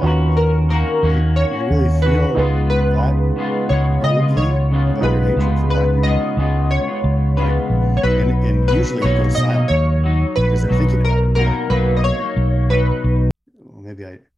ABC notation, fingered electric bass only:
X:1
M:4/4
L:1/16
Q:1/4=90
K:Blyd
V:1 name="Fingered electric bass" clef=bass
D,,4- D,, z D,,3 z D,,4 C,,2- | C,,4- C,, z C,,2 C,2 C,,4 B,,,2 | C,,4- C,, z C,,3 z C,,4 A,,,2 | B,,,4- B,,, z B,,,2 B,,2 D,,4 A,,,2 |
B,,,4- B,,, z B,,,3 z B,,,4 B,,,2 |]